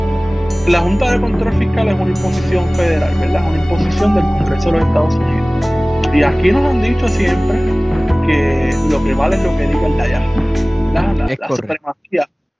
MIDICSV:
0, 0, Header, 1, 8, 480
1, 0, Start_track
1, 0, Tempo, 821918
1, 882, Time_signature, 4, 2, 24, 8
1, 6589, End_track
2, 0, Start_track
2, 0, Title_t, "Hammered dulcimer"
2, 0, Program_c, 0, 15
2, 0, Note_on_c, 0, 69, 80
2, 0, Note_on_c, 0, 71, 92
2, 565, Note_off_c, 0, 71, 0
2, 1643, Note_off_c, 0, 69, 0
2, 2333, Note_on_c, 0, 67, 80
2, 2811, Note_on_c, 0, 71, 95
2, 3292, Note_on_c, 0, 69, 85
2, 3530, Note_on_c, 0, 66, 85
2, 3565, Note_off_c, 0, 67, 0
2, 4250, Note_off_c, 0, 66, 0
2, 4252, Note_on_c, 0, 66, 78
2, 4407, Note_off_c, 0, 71, 0
2, 4730, Note_on_c, 0, 71, 90
2, 5002, Note_off_c, 0, 69, 0
2, 5690, Note_on_c, 0, 69, 78
2, 6150, Note_off_c, 0, 66, 0
2, 6326, Note_off_c, 0, 71, 0
2, 6589, Note_off_c, 0, 69, 0
2, 6589, End_track
3, 0, Start_track
3, 0, Title_t, "Synth texture"
3, 0, Program_c, 1, 99
3, 0, Note_on_c, 1, 61, 68
3, 0, Note_on_c, 1, 73, 72
3, 6589, Note_off_c, 1, 61, 0
3, 6589, Note_off_c, 1, 73, 0
3, 6589, End_track
4, 0, Start_track
4, 0, Title_t, "Clean electric guitar"
4, 0, Program_c, 2, 27
4, 2800, Note_on_c, 2, 64, 82
4, 3020, Note_off_c, 2, 64, 0
4, 3042, Note_on_c, 2, 66, 83
4, 3260, Note_off_c, 2, 66, 0
4, 3281, Note_on_c, 2, 76, 86
4, 3511, Note_off_c, 2, 76, 0
4, 3523, Note_on_c, 2, 64, 92
4, 3741, Note_off_c, 2, 64, 0
4, 3763, Note_on_c, 2, 66, 95
4, 4221, Note_off_c, 2, 66, 0
4, 4243, Note_on_c, 2, 61, 63
4, 4472, Note_off_c, 2, 61, 0
4, 4720, Note_on_c, 2, 64, 87
4, 4951, Note_off_c, 2, 64, 0
4, 5444, Note_on_c, 2, 76, 73
4, 5672, Note_off_c, 2, 76, 0
4, 6161, Note_on_c, 2, 66, 66
4, 6391, Note_off_c, 2, 66, 0
4, 6589, End_track
5, 0, Start_track
5, 0, Title_t, "Tine electric piano"
5, 0, Program_c, 3, 4
5, 0, Control_c, 3, 64, 127
5, 0, Note_on_c, 3, 55, 78
5, 0, Note_on_c, 3, 62, 71
5, 0, Note_on_c, 3, 66, 83
5, 606, Note_off_c, 3, 55, 0
5, 620, Note_off_c, 3, 62, 0
5, 633, Note_off_c, 3, 66, 0
5, 634, Note_on_c, 3, 55, 70
5, 646, Note_on_c, 3, 62, 65
5, 660, Note_on_c, 3, 66, 80
5, 852, Note_off_c, 3, 55, 0
5, 858, Note_off_c, 3, 62, 0
5, 859, Note_on_c, 3, 55, 65
5, 865, Note_off_c, 3, 66, 0
5, 885, Note_on_c, 3, 62, 61
5, 911, Note_on_c, 3, 66, 72
5, 2170, Note_off_c, 3, 55, 0
5, 2183, Note_off_c, 3, 62, 0
5, 2196, Note_off_c, 3, 66, 0
5, 2205, Note_on_c, 3, 55, 65
5, 2216, Note_on_c, 3, 62, 61
5, 2230, Note_on_c, 3, 66, 68
5, 2325, Note_off_c, 3, 55, 0
5, 2331, Note_off_c, 3, 62, 0
5, 2338, Note_off_c, 3, 66, 0
5, 2780, Note_on_c, 3, 57, 83
5, 2806, Note_on_c, 3, 61, 77
5, 2811, Control_c, 3, 64, 0
5, 2833, Note_on_c, 3, 64, 93
5, 2908, Control_c, 3, 64, 127
5, 4445, Note_off_c, 3, 57, 0
5, 4458, Note_off_c, 3, 61, 0
5, 4472, Note_off_c, 3, 64, 0
5, 4473, Note_on_c, 3, 57, 73
5, 4487, Note_on_c, 3, 61, 68
5, 4499, Note_on_c, 3, 64, 84
5, 4692, Note_off_c, 3, 57, 0
5, 4699, Note_off_c, 3, 61, 0
5, 4700, Note_on_c, 3, 57, 72
5, 4705, Note_off_c, 3, 64, 0
5, 4726, Note_on_c, 3, 61, 63
5, 4752, Note_on_c, 3, 64, 75
5, 6011, Note_off_c, 3, 57, 0
5, 6024, Note_off_c, 3, 61, 0
5, 6037, Note_off_c, 3, 64, 0
5, 6044, Note_on_c, 3, 57, 65
5, 6057, Note_on_c, 3, 61, 63
5, 6070, Note_on_c, 3, 64, 78
5, 6164, Note_off_c, 3, 57, 0
5, 6171, Note_off_c, 3, 61, 0
5, 6177, Note_off_c, 3, 64, 0
5, 6589, End_track
6, 0, Start_track
6, 0, Title_t, "String section"
6, 0, Program_c, 4, 48
6, 0, Note_on_c, 4, 50, 64
6, 0, Note_on_c, 4, 55, 58
6, 0, Note_on_c, 4, 64, 74
6, 865, Note_off_c, 4, 64, 0
6, 882, Note_on_c, 4, 78, 68
6, 2781, Note_off_c, 4, 50, 0
6, 2781, Note_off_c, 4, 55, 0
6, 2783, Note_off_c, 4, 78, 0
6, 2806, Note_on_c, 4, 52, 66
6, 2806, Note_on_c, 4, 57, 62
6, 2806, Note_on_c, 4, 66, 72
6, 4705, Note_off_c, 4, 66, 0
6, 4722, Note_on_c, 4, 64, 72
6, 6589, Note_off_c, 4, 52, 0
6, 6589, Note_off_c, 4, 57, 0
6, 6589, Note_off_c, 4, 64, 0
6, 6589, End_track
7, 0, Start_track
7, 0, Title_t, "Upright bass"
7, 0, Program_c, 5, 32
7, 0, Note_on_c, 5, 28, 71
7, 864, Note_off_c, 5, 28, 0
7, 885, Note_on_c, 5, 28, 71
7, 2782, Note_off_c, 5, 28, 0
7, 2808, Note_on_c, 5, 28, 71
7, 4703, Note_off_c, 5, 28, 0
7, 4725, Note_on_c, 5, 28, 77
7, 6589, Note_off_c, 5, 28, 0
7, 6589, End_track
8, 0, Start_track
8, 0, Title_t, "Drums"
8, 52, Note_on_c, 9, 42, 35
8, 110, Note_off_c, 9, 42, 0
8, 162, Note_on_c, 9, 46, 57
8, 220, Note_off_c, 9, 46, 0
8, 292, Note_on_c, 9, 42, 38
8, 294, Note_on_c, 9, 81, 74
8, 351, Note_off_c, 9, 42, 0
8, 353, Note_off_c, 9, 81, 0
8, 402, Note_on_c, 9, 46, 71
8, 406, Note_on_c, 9, 82, 72
8, 460, Note_off_c, 9, 46, 0
8, 464, Note_off_c, 9, 82, 0
8, 534, Note_on_c, 9, 42, 39
8, 592, Note_off_c, 9, 42, 0
8, 641, Note_on_c, 9, 46, 54
8, 699, Note_off_c, 9, 46, 0
8, 782, Note_on_c, 9, 38, 38
8, 841, Note_off_c, 9, 38, 0
8, 879, Note_on_c, 9, 46, 74
8, 937, Note_off_c, 9, 46, 0
8, 1118, Note_on_c, 9, 46, 59
8, 1177, Note_off_c, 9, 46, 0
8, 1259, Note_on_c, 9, 81, 68
8, 1318, Note_off_c, 9, 81, 0
8, 1358, Note_on_c, 9, 46, 70
8, 1361, Note_on_c, 9, 82, 66
8, 1417, Note_off_c, 9, 46, 0
8, 1419, Note_off_c, 9, 82, 0
8, 1491, Note_on_c, 9, 42, 41
8, 1549, Note_off_c, 9, 42, 0
8, 1600, Note_on_c, 9, 46, 58
8, 1602, Note_on_c, 9, 81, 52
8, 1659, Note_off_c, 9, 46, 0
8, 1660, Note_off_c, 9, 81, 0
8, 1842, Note_on_c, 9, 46, 67
8, 1900, Note_off_c, 9, 46, 0
8, 2081, Note_on_c, 9, 46, 57
8, 2139, Note_off_c, 9, 46, 0
8, 2221, Note_on_c, 9, 38, 37
8, 2280, Note_off_c, 9, 38, 0
8, 2319, Note_on_c, 9, 82, 72
8, 2320, Note_on_c, 9, 46, 76
8, 2378, Note_off_c, 9, 46, 0
8, 2378, Note_off_c, 9, 82, 0
8, 2561, Note_on_c, 9, 46, 56
8, 2571, Note_on_c, 9, 38, 47
8, 2619, Note_off_c, 9, 46, 0
8, 2630, Note_off_c, 9, 38, 0
8, 2692, Note_on_c, 9, 42, 41
8, 2750, Note_off_c, 9, 42, 0
8, 2799, Note_on_c, 9, 46, 81
8, 2857, Note_off_c, 9, 46, 0
8, 3040, Note_on_c, 9, 46, 62
8, 3098, Note_off_c, 9, 46, 0
8, 3279, Note_on_c, 9, 46, 74
8, 3283, Note_on_c, 9, 82, 73
8, 3337, Note_off_c, 9, 46, 0
8, 3341, Note_off_c, 9, 82, 0
8, 3520, Note_on_c, 9, 46, 64
8, 3578, Note_off_c, 9, 46, 0
8, 3660, Note_on_c, 9, 38, 42
8, 3719, Note_off_c, 9, 38, 0
8, 3757, Note_on_c, 9, 46, 72
8, 3816, Note_off_c, 9, 46, 0
8, 3889, Note_on_c, 9, 42, 39
8, 3947, Note_off_c, 9, 42, 0
8, 3999, Note_on_c, 9, 46, 57
8, 4057, Note_off_c, 9, 46, 0
8, 4131, Note_on_c, 9, 42, 40
8, 4135, Note_on_c, 9, 81, 70
8, 4189, Note_off_c, 9, 42, 0
8, 4193, Note_off_c, 9, 81, 0
8, 4239, Note_on_c, 9, 46, 78
8, 4246, Note_on_c, 9, 82, 78
8, 4298, Note_off_c, 9, 46, 0
8, 4304, Note_off_c, 9, 82, 0
8, 4371, Note_on_c, 9, 42, 37
8, 4430, Note_off_c, 9, 42, 0
8, 4479, Note_on_c, 9, 46, 60
8, 4537, Note_off_c, 9, 46, 0
8, 4622, Note_on_c, 9, 38, 36
8, 4680, Note_off_c, 9, 38, 0
8, 4718, Note_on_c, 9, 46, 76
8, 4777, Note_off_c, 9, 46, 0
8, 4959, Note_on_c, 9, 46, 59
8, 5017, Note_off_c, 9, 46, 0
8, 5092, Note_on_c, 9, 81, 69
8, 5150, Note_off_c, 9, 81, 0
8, 5196, Note_on_c, 9, 82, 69
8, 5199, Note_on_c, 9, 46, 75
8, 5255, Note_off_c, 9, 82, 0
8, 5257, Note_off_c, 9, 46, 0
8, 5331, Note_on_c, 9, 42, 40
8, 5390, Note_off_c, 9, 42, 0
8, 5440, Note_on_c, 9, 46, 59
8, 5443, Note_on_c, 9, 81, 47
8, 5498, Note_off_c, 9, 46, 0
8, 5501, Note_off_c, 9, 81, 0
8, 5680, Note_on_c, 9, 46, 76
8, 5738, Note_off_c, 9, 46, 0
8, 5920, Note_on_c, 9, 46, 60
8, 5979, Note_off_c, 9, 46, 0
8, 6063, Note_on_c, 9, 38, 37
8, 6121, Note_off_c, 9, 38, 0
8, 6160, Note_on_c, 9, 46, 78
8, 6166, Note_on_c, 9, 82, 79
8, 6218, Note_off_c, 9, 46, 0
8, 6225, Note_off_c, 9, 82, 0
8, 6399, Note_on_c, 9, 46, 60
8, 6410, Note_on_c, 9, 38, 49
8, 6457, Note_off_c, 9, 46, 0
8, 6468, Note_off_c, 9, 38, 0
8, 6532, Note_on_c, 9, 42, 41
8, 6589, Note_off_c, 9, 42, 0
8, 6589, End_track
0, 0, End_of_file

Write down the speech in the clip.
la Junta de Control Fiscal es una imposición federal, ¿verdad? Es una imposición del Congreso de los Estados Unidos. Y aquí nos han dicho siempre que lo que vale es lo que diga el de allá. La, la, supremacía